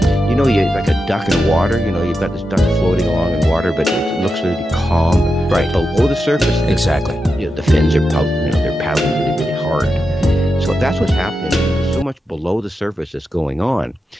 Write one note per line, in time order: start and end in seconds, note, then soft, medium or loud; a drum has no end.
0.00 0.83 G1 loud
0.00 0.83 G3 medium
0.00 2.55 G3 medium
0.00 2.53 A3 medium
0.00 0.84 D4 medium
0.00 2.55 F4 medium
0.00 0.85 A4 medium
0.00 2.55 B4 medium
0.00 0.85 B4 medium
0.00 0.48 D5 medium
0.00 kick loud
0.00 closed hi-hat medium
0.05 0.86 F5 medium
0.44 0.88 F5 medium
0.44 closed hi-hat medium
0.87 1.32 G5 loud
0.87 muted fingered electric bass stroke soft
0.87 kick medium
0.87 closed hi-hat medium
1.28 2.16 F1 medium
1.28 2.11 G3 medium
1.28 2.12 D4 medium
1.28 2.12 A4 medium
1.28 2.13 B4 medium
1.28 2.23 D5 medium
1.28 snare loud
1.28 closed hi-hat medium
1.32 2.13 D5 medium
1.72 closed hi-hat medium
2.15 2.54 G#1 medium
2.15 closed hi-hat soft
2.56 3.39 A1 medium
2.56 3.39 A3 medium
2.56 5.10 A3 medium
2.56 5.10 C#4 medium
2.56 3.39 E4 medium
2.56 3.39 G#4 medium
2.56 5.10 G#4 medium
2.56 3.40 B4 medium
2.56 3.40 C#5 medium
2.56 3.02 C#5 loud
2.56 kick loud
2.56 closed hi-hat medium
2.60 3.41 D#5 medium
2.99 3.44 D#5 medium
2.99 closed hi-hat medium
3.42 3.83 E5 loud
3.42 muted fingered electric bass stroke soft
3.42 kick loud
3.42 closed hi-hat medium
3.84 4.66 A3 medium
3.84 4.67 E4 medium
3.84 4.67 G#4 medium
3.84 4.68 B4 medium
3.84 4.68 C#5 medium
3.84 4.23 F#5 medium
3.84 snare loud
3.84 closed hi-hat medium
3.88 4.69 F#5 medium
4.23 4.29 D#5 medium
4.28 4.73 E5 medium
4.28 closed hi-hat soft
4.70 5.09 E1 medium
4.70 5.49 G#5 loud
4.70 closed hi-hat soft
5.11 5.94 F1 medium
5.11 5.94 F3 medium
5.11 6.39 F3 medium
5.11 6.39 D#4 medium
5.11 5.95 D#4 medium
5.11 5.94 F4 medium
5.11 6.39 F4 medium
5.11 6.39 G#4 medium
5.11 5.95 G#4 medium
5.11 kick loud
5.11 closed hi-hat medium
5.15 5.96 D#5 medium
5.50 5.56 G#5 medium
5.55 6.00 G5 medium
5.55 closed hi-hat medium
5.97 6.43 D#5 medium
5.97 muted fingered electric bass stroke soft
5.97 kick medium
5.97 closed hi-hat medium
6.38 7.26 A#1 loud
6.38 7.67 G#3 medium
6.38 7.21 A#3 medium
6.38 7.67 A#3 medium
6.38 7.22 F4 medium
6.38 7.22 G#4 medium
6.38 7.23 C5 medium
6.38 6.48 C#5 medium
6.38 snare loud
6.38 closed hi-hat medium
6.43 7.33 G#5 medium
6.49 7.27 D5 medium
6.82 closed hi-hat medium
7.25 7.64 D2 medium
7.25 kick loud
7.25 closed hi-hat soft
7.66 8.49 D#2 loud
7.66 8.49 D#3 medium
7.66 10.21 F3 medium
7.66 8.50 A#3 medium
7.66 8.50 D4 medium
7.66 10.21 F4 medium
7.66 8.51 F4 medium
7.66 10.21 G4 medium
7.66 8.51 G4 medium
7.66 10.21 A4 medium
7.66 kick loud
7.66 closed hi-hat medium
7.71 7.76 G#4 medium
7.71 8.13 C5 loud
7.77 8.55 A4 medium
8.10 8.55 D5 medium
8.10 closed hi-hat medium
8.53 8.98 D#5 loud
8.53 muted fingered electric bass stroke soft
8.53 kick loud
8.53 closed hi-hat medium
8.94 9.78 D3 medium
8.94 9.77 D#3 medium
8.94 9.78 A#3 medium
8.94 9.78 F4 medium
8.94 9.79 G4 medium
8.94 9.40 F5 loud
8.94 snare loud
8.94 closed hi-hat medium
8.98 9.79 C5 medium
9.38 9.83 D#5 medium
9.38 closed hi-hat medium
9.80 10.20 F1 medium
9.80 10.63 C#5 loud
9.80 closed hi-hat soft
10.21 11.05 F#1 medium
10.21 11.04 F#3 medium
10.21 12.02 F#3 medium
10.21 11.05 C#4 medium
10.21 12.02 E4 medium
10.21 11.05 E4 medium
10.21 12.02 G#4 medium
10.21 11.06 G#4 medium
10.21 12.02 A#4 medium
10.21 kick loud
10.21 closed hi-hat medium
10.26 11.07 A#4 medium
10.65 11.11 E5 medium
10.65 closed hi-hat medium
11.08 11.54 F#5 loud
11.08 muted fingered electric bass stroke soft
11.08 kick loud
11.08 closed hi-hat medium
11.49 12.02 E1 medium
11.49 12.02 F#3 medium
11.49 12.02 C#4 medium
11.49 12.02 E4 medium
11.49 12.02 G#4 medium
11.49 12.02 A#4 medium
11.49 snare loud
11.49 closed hi-hat medium
11.54 12.02 C#5 medium
11.93 closed hi-hat medium